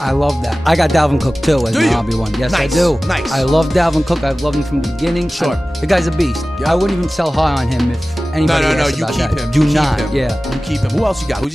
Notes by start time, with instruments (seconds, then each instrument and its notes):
Already playing: analog synth pad F#3 G#4 C#5 F5, harp C5 D#5
0.07 sub bass D#2, harp G#4, kick, tambourine
0.29 open hi-hat, tambourine
0.44 sub bass D#2, closed hi-hat, tambourine
0.52 snare, tambourine
0.67 closed hi-hat
0.75 sub bass D#2, open hi-hat, tambourine
0.90 synth stab C#4 F4 F#4 G#4 A#4, harp C#5, snare, closed hi-hat, tambourine
0.98 tambourine
1.12 sub bass D#2, synth stab C#4 F4 F#4 G#4 A#4
1.20 harp C#5, kick, open hi-hat, tambourine
1.35 sub bass A#1, closed hi-hat, tambourine
1.43 snare, tambourine
1.58 sub bass D#2, closed hi-hat
1.66 analog synth pad D#4 A#4 C5, open hi-hat, tambourine
1.81 synth stab C4 D#4 F#4 G#4 A#4, closed hi-hat, tambourine
1.88 sub bass G#1, harp C5, kick, tambourine
2.11 open hi-hat, tambourine
2.26 sub bass G#1, harp C5, closed hi-hat, tambourine
2.34 snare, tambourine
2.49 snare, closed hi-hat
2.57 sub bass G#1, harp C5, open hi-hat, tambourine
2.71 synth stab C4 D#4 F#4 G#4 A#4, snare, closed hi-hat, tambourine
2.79 harp C#5, tambourine
2.94 sub bass G#2
3.02 harp D#5, kick, open hi-hat, tambourine
3.17 sub bass G#1, synth stab C4 D#4 F#4 G#4 A#4, closed hi-hat, tambourine
3.25 snare, tambourine
3.39 sub bass G#1, harp D#5, kick, closed hi-hat
3.48 synth stab C4 D#4 F#4 G#4 C5, open hi-hat, tambourine
3.62 closed hi-hat, tambourine
3.70 sub bass A#1, analog synth pad C#4 D#4 G#4, harp C5, kick, crash, tambourine
3.93 open hi-hat, tambourine
4.08 sub bass A#1, closed hi-hat, tambourine
4.16 snare
4.31 closed hi-hat
4.38 sub bass A#1, open hi-hat, tambourine
4.53 synth stab C#4 D#4 F4 G#4 C5, harp F5, snare, closed hi-hat, tambourine
4.61 tambourine
4.76 sub bass A#1, synth stab C#4 D#4 F4 G#4 C5
4.84 harp F5, kick, open hi-hat, tambourine
4.99 sub bass F1, closed hi-hat, tambourine
5.07 snare, tambourine
5.21 sub bass A#1, closed hi-hat
5.29 open hi-hat, tambourine
5.44 synth stab C#4 D#4 F4 G#4 C5, closed hi-hat, tambourine
5.52 sub bass C#2, analog synth pad F5, harp F5, kick, tambourine
5.75 open hi-hat, tambourine
5.89 sub bass C#2, harp D#5, closed hi-hat, tambourine
5.98 snare, tambourine
6.12 snare, closed hi-hat
6.20 sub bass C#2, harp D#5, open hi-hat, tambourine
6.35 synth stab C#4 D#4 F4 G#4 C5, snare, closed hi-hat, tambourine
6.43 harp D#5, tambourine
6.58 sub bass C#2
6.66 harp C#5, kick, open hi-hat, tambourine
6.80 sub bass G#1, synth stab C#4 D#4 F4 G#4 C5, closed hi-hat, tambourine
6.89 snare, tambourine
7.03 sub bass C#2, harp C5, kick, closed hi-hat
7.11 analog synth pad F#3 C#5, open hi-hat, tambourine
7.26 closed hi-hat, tambourine
7.34 sub bass D#2, harp A#4, kick, tambourine
7.57 open hi-hat, tambourine
7.71 sub bass D#2, closed hi-hat, tambourine
7.79 snare, tambourine
7.94 closed hi-hat
8.02 sub bass D#2, open hi-hat, tambourine
8.17 synth stab C#4 F4 F#4 G#4 A#4, harp D#5, snare, closed hi-hat, tambourine
8.25 tambourine
8.39 sub bass D#2, synth stab C#4 F4 F#4 G#4 A#4
8.48 harp D#5, kick, open hi-hat, tambourine
8.62 sub bass A#1, closed hi-hat, tambourine
8.70 snare, tambourine
8.85 sub bass D#2, closed hi-hat
8.93 analog synth pad D#4 A#4 C5, open hi-hat, tambourine
9.08 synth stab C4 D#4 F#4 G#4 A#4, closed hi-hat, tambourine
9.16 sub bass G#1, harp D#5, kick, tambourine
9.38 open hi-hat, tambourine
9.53 sub bass G#1, harp C5, closed hi-hat, tambourine
9.61 snare, tambourine
9.76 snare, closed hi-hat
9.84 sub bass G#1, harp C#5, open hi-hat, tambourine
9.98 synth stab C4 D#4 F#4 G#4 A#4, snare, closed hi-hat, tambourine
10.07 harp C#5, tambourine
10.21 sub bass G#1
10.29 harp F5, kick, open hi-hat, tambourine
10.44 sub bass D#1, synth stab C4 D#4 F#4 G#4 A#4, closed hi-hat, tambourine
10.52 snare, tambourine
10.67 sub bass G#2, harp F5, kick, closed hi-hat
10.75 open hi-hat, tambourine
10.90 closed hi-hat, tambourine
10.98 sub bass A#1, analog synth pad C#4 G#4, harp C5, kick, tambourine
11.20 open hi-hat, tambourine
11.35 sub bass A#1, closed hi-hat, tambourine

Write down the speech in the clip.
I love that. I got Dalvin Cook too as Do my hobby one. Yes, Nice, I do. nice. I love Dalvin Cook. I've loved him from the beginning. Sure. I- the guy's a beast. I wouldn't even sell high on him if anybody no, no, no. You keep that. him. Do keep not. him. Yeah. You keep him. Who else you got? Who's